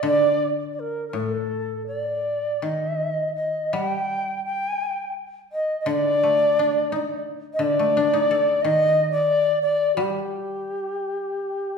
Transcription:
0, 0, Header, 1, 3, 480
1, 0, Start_track
1, 0, Tempo, 741656
1, 25, Time_signature, 4, 2, 24, 8
1, 1945, Tempo, 718563
1, 3865, Tempo, 692841
1, 5785, Tempo, 672646
1, 6745, Tempo, 701754
1, 7964, End_track
2, 0, Start_track
2, 0, Title_t, "Shakuhachi"
2, 0, Program_c, 0, 77
2, 36, Note_on_c, 0, 74, 102
2, 306, Note_off_c, 0, 74, 0
2, 469, Note_on_c, 0, 74, 61
2, 516, Note_on_c, 0, 70, 85
2, 525, Note_off_c, 0, 74, 0
2, 697, Note_off_c, 0, 70, 0
2, 701, Note_on_c, 0, 70, 56
2, 751, Note_on_c, 0, 69, 85
2, 761, Note_off_c, 0, 70, 0
2, 1207, Note_off_c, 0, 69, 0
2, 1211, Note_on_c, 0, 74, 84
2, 1701, Note_on_c, 0, 75, 86
2, 1711, Note_off_c, 0, 74, 0
2, 2174, Note_off_c, 0, 75, 0
2, 2178, Note_on_c, 0, 75, 79
2, 2432, Note_on_c, 0, 78, 89
2, 2442, Note_off_c, 0, 75, 0
2, 2506, Note_off_c, 0, 78, 0
2, 2506, Note_on_c, 0, 79, 89
2, 2905, Note_off_c, 0, 79, 0
2, 2909, Note_on_c, 0, 79, 90
2, 3356, Note_off_c, 0, 79, 0
2, 3627, Note_on_c, 0, 75, 99
2, 3806, Note_off_c, 0, 75, 0
2, 3817, Note_on_c, 0, 75, 72
2, 3865, Note_on_c, 0, 74, 115
2, 3876, Note_off_c, 0, 75, 0
2, 4831, Note_off_c, 0, 74, 0
2, 5012, Note_on_c, 0, 75, 84
2, 5071, Note_on_c, 0, 74, 111
2, 5081, Note_off_c, 0, 75, 0
2, 5760, Note_on_c, 0, 75, 126
2, 5770, Note_off_c, 0, 74, 0
2, 6113, Note_off_c, 0, 75, 0
2, 6118, Note_on_c, 0, 74, 110
2, 6460, Note_off_c, 0, 74, 0
2, 6475, Note_on_c, 0, 74, 104
2, 6713, Note_off_c, 0, 74, 0
2, 6723, Note_on_c, 0, 67, 81
2, 7964, Note_off_c, 0, 67, 0
2, 7964, End_track
3, 0, Start_track
3, 0, Title_t, "Koto"
3, 0, Program_c, 1, 107
3, 18, Note_on_c, 1, 50, 67
3, 733, Note_on_c, 1, 45, 55
3, 1459, Note_off_c, 1, 50, 0
3, 1697, Note_on_c, 1, 51, 49
3, 1705, Note_off_c, 1, 45, 0
3, 2429, Note_on_c, 1, 55, 56
3, 3139, Note_off_c, 1, 51, 0
3, 3852, Note_on_c, 1, 50, 67
3, 3864, Note_off_c, 1, 55, 0
3, 4111, Note_on_c, 1, 57, 45
3, 4358, Note_on_c, 1, 62, 47
3, 4587, Note_on_c, 1, 63, 47
3, 5042, Note_off_c, 1, 50, 0
3, 5050, Note_on_c, 1, 50, 64
3, 5066, Note_off_c, 1, 57, 0
3, 5191, Note_on_c, 1, 57, 51
3, 5304, Note_off_c, 1, 62, 0
3, 5312, Note_on_c, 1, 62, 53
3, 5419, Note_off_c, 1, 63, 0
3, 5427, Note_on_c, 1, 63, 50
3, 5547, Note_on_c, 1, 69, 44
3, 5781, Note_on_c, 1, 51, 67
3, 6149, Note_off_c, 1, 57, 0
3, 6267, Note_off_c, 1, 62, 0
3, 6382, Note_off_c, 1, 63, 0
3, 6491, Note_off_c, 1, 50, 0
3, 6501, Note_off_c, 1, 69, 0
3, 6726, Note_on_c, 1, 55, 59
3, 7216, Note_off_c, 1, 51, 0
3, 7964, Note_off_c, 1, 55, 0
3, 7964, End_track
0, 0, End_of_file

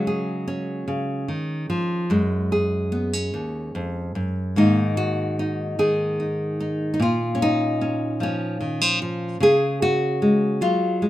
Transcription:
0, 0, Header, 1, 2, 480
1, 0, Start_track
1, 0, Tempo, 815217
1, 1235, Time_signature, 6, 3, 24, 8
1, 3643, Tempo, 803213
1, 6577, End_track
2, 0, Start_track
2, 0, Title_t, "Nylon-string guitar"
2, 0, Program_c, 0, 24
2, 0, Note_on_c, 0, 49, 60
2, 0, Note_on_c, 0, 54, 54
2, 0, Note_on_c, 0, 56, 54
2, 0, Note_on_c, 0, 61, 59
2, 42, Note_on_c, 0, 68, 57
2, 277, Note_off_c, 0, 61, 0
2, 280, Note_on_c, 0, 61, 54
2, 509, Note_off_c, 0, 49, 0
2, 516, Note_on_c, 0, 49, 53
2, 754, Note_off_c, 0, 54, 0
2, 755, Note_off_c, 0, 49, 0
2, 756, Note_on_c, 0, 51, 51
2, 995, Note_off_c, 0, 51, 0
2, 999, Note_on_c, 0, 53, 65
2, 1207, Note_off_c, 0, 61, 0
2, 1236, Note_on_c, 0, 42, 63
2, 1237, Note_off_c, 0, 53, 0
2, 1238, Note_off_c, 0, 56, 0
2, 1240, Note_on_c, 0, 56, 53
2, 1254, Note_off_c, 0, 68, 0
2, 1484, Note_on_c, 0, 68, 56
2, 1719, Note_on_c, 0, 59, 55
2, 1845, Note_off_c, 0, 59, 0
2, 1845, Note_on_c, 0, 61, 42
2, 1961, Note_off_c, 0, 42, 0
2, 1965, Note_on_c, 0, 39, 52
2, 2205, Note_off_c, 0, 39, 0
2, 2207, Note_on_c, 0, 41, 53
2, 2442, Note_off_c, 0, 41, 0
2, 2445, Note_on_c, 0, 42, 53
2, 2660, Note_off_c, 0, 68, 0
2, 2685, Note_off_c, 0, 42, 0
2, 2686, Note_on_c, 0, 44, 64
2, 2688, Note_off_c, 0, 61, 0
2, 2692, Note_on_c, 0, 51, 43
2, 2694, Note_off_c, 0, 56, 0
2, 2696, Note_on_c, 0, 58, 41
2, 2696, Note_on_c, 0, 63, 70
2, 2925, Note_off_c, 0, 63, 0
2, 2927, Note_on_c, 0, 66, 79
2, 3175, Note_on_c, 0, 63, 45
2, 3402, Note_off_c, 0, 51, 0
2, 3405, Note_off_c, 0, 66, 0
2, 3408, Note_on_c, 0, 51, 55
2, 3410, Note_on_c, 0, 68, 71
2, 3642, Note_off_c, 0, 63, 0
2, 3649, Note_on_c, 0, 63, 40
2, 3885, Note_off_c, 0, 63, 0
2, 3892, Note_on_c, 0, 63, 45
2, 4084, Note_off_c, 0, 63, 0
2, 4087, Note_off_c, 0, 68, 0
2, 4091, Note_on_c, 0, 63, 57
2, 4103, Note_off_c, 0, 58, 0
2, 4124, Note_off_c, 0, 44, 0
2, 4126, Note_on_c, 0, 46, 63
2, 4129, Note_off_c, 0, 51, 0
2, 4129, Note_off_c, 0, 63, 0
2, 4142, Note_on_c, 0, 65, 72
2, 4336, Note_on_c, 0, 61, 57
2, 4375, Note_off_c, 0, 65, 0
2, 4381, Note_on_c, 0, 63, 85
2, 4608, Note_off_c, 0, 61, 0
2, 4615, Note_on_c, 0, 61, 44
2, 4847, Note_on_c, 0, 53, 56
2, 4865, Note_off_c, 0, 61, 0
2, 4865, Note_on_c, 0, 61, 77
2, 5086, Note_off_c, 0, 53, 0
2, 5088, Note_on_c, 0, 51, 40
2, 5213, Note_off_c, 0, 51, 0
2, 5213, Note_on_c, 0, 53, 34
2, 5328, Note_off_c, 0, 53, 0
2, 5335, Note_off_c, 0, 63, 0
2, 5335, Note_on_c, 0, 53, 45
2, 5539, Note_off_c, 0, 46, 0
2, 5542, Note_off_c, 0, 53, 0
2, 5565, Note_on_c, 0, 49, 69
2, 5575, Note_off_c, 0, 61, 0
2, 5580, Note_on_c, 0, 68, 84
2, 5813, Note_off_c, 0, 68, 0
2, 5815, Note_on_c, 0, 66, 91
2, 6053, Note_on_c, 0, 56, 49
2, 6284, Note_off_c, 0, 49, 0
2, 6288, Note_on_c, 0, 54, 54
2, 6291, Note_on_c, 0, 65, 82
2, 6529, Note_off_c, 0, 56, 0
2, 6532, Note_on_c, 0, 56, 41
2, 6577, Note_off_c, 0, 54, 0
2, 6577, Note_off_c, 0, 56, 0
2, 6577, Note_off_c, 0, 65, 0
2, 6577, Note_off_c, 0, 66, 0
2, 6577, End_track
0, 0, End_of_file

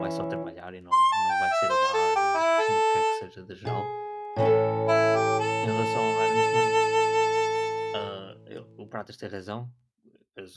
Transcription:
0, 0, Header, 1, 3, 480
1, 0, Start_track
1, 0, Tempo, 578592
1, 1416, Tempo, 632244
1, 1417, Time_signature, 4, 2, 24, 8
1, 2376, Tempo, 681818
1, 2856, Tempo, 748130
1, 7094, End_track
2, 0, Start_track
2, 0, Title_t, "Harmonica"
2, 0, Program_c, 0, 22
2, 767, Note_on_c, 0, 84, 111
2, 921, Note_off_c, 0, 84, 0
2, 931, Note_on_c, 0, 81, 90
2, 1090, Note_on_c, 0, 79, 100
2, 1102, Note_off_c, 0, 81, 0
2, 1268, Note_on_c, 0, 76, 92
2, 1281, Note_off_c, 0, 79, 0
2, 1402, Note_off_c, 0, 76, 0
2, 1407, Note_on_c, 0, 72, 96
2, 1562, Note_off_c, 0, 72, 0
2, 1591, Note_on_c, 0, 69, 100
2, 1733, Note_off_c, 0, 69, 0
2, 1759, Note_on_c, 0, 67, 104
2, 1923, Note_on_c, 0, 64, 102
2, 1935, Note_off_c, 0, 67, 0
2, 2092, Note_on_c, 0, 69, 115
2, 2104, Note_off_c, 0, 64, 0
2, 2542, Note_off_c, 0, 69, 0
2, 3646, Note_on_c, 0, 64, 94
2, 3818, Note_on_c, 0, 67, 86
2, 3828, Note_off_c, 0, 64, 0
2, 3966, Note_off_c, 0, 67, 0
2, 3974, Note_on_c, 0, 69, 85
2, 4124, Note_off_c, 0, 69, 0
2, 4144, Note_on_c, 0, 69, 100
2, 5746, Note_off_c, 0, 69, 0
2, 7094, End_track
3, 0, Start_track
3, 0, Title_t, "Steel-string acoustic guitar"
3, 0, Program_c, 1, 25
3, 0, Note_on_c, 1, 52, 69
3, 0, Note_on_c, 1, 61, 63
3, 0, Note_on_c, 1, 64, 71
3, 0, Note_on_c, 1, 69, 73
3, 342, Note_off_c, 1, 52, 0
3, 342, Note_off_c, 1, 61, 0
3, 342, Note_off_c, 1, 64, 0
3, 342, Note_off_c, 1, 69, 0
3, 2854, Note_on_c, 1, 46, 85
3, 2864, Note_on_c, 1, 68, 75
3, 3289, Note_off_c, 1, 46, 0
3, 3306, Note_off_c, 1, 68, 0
3, 3312, Note_on_c, 1, 45, 73
3, 3325, Note_on_c, 1, 52, 68
3, 3334, Note_on_c, 1, 61, 67
3, 3351, Note_on_c, 1, 64, 62
3, 3369, Note_on_c, 1, 69, 58
3, 6205, Note_off_c, 1, 45, 0
3, 6212, Note_off_c, 1, 52, 0
3, 6217, Note_off_c, 1, 61, 0
3, 6225, Note_off_c, 1, 64, 0
3, 6234, Note_off_c, 1, 69, 0
3, 7094, End_track
0, 0, End_of_file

